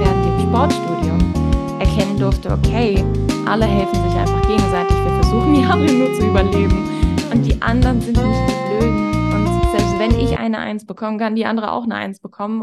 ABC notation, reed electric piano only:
X:1
M:4/4
L:1/8
Q:"Swing 16ths" 1/4=93
K:Bbdor
V:1 name="Reed electric piano"
[D,A,B,CF] [D,A,B,CA]3 [E,G,B,DF]3 z | [E,A,B,CG] [E,A,B,CG]3 z4 | [E,_G,B,C_G] [E,G,B,CG]3 [E,^G,=A,^CF]3 z | [D,A,B,CF] [D,A,B,CF]3 z4 |]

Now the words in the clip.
während dem Sportstudium erkennen durfte, okay, alle helfen sich einfach gegenseitig. Wir versuchen ja alle nur zu überleben. Und die anderen sind nicht die Blöden. Und selbst wenn ich eine Eins bekomme, kann die andere auch eine Eins bekommen.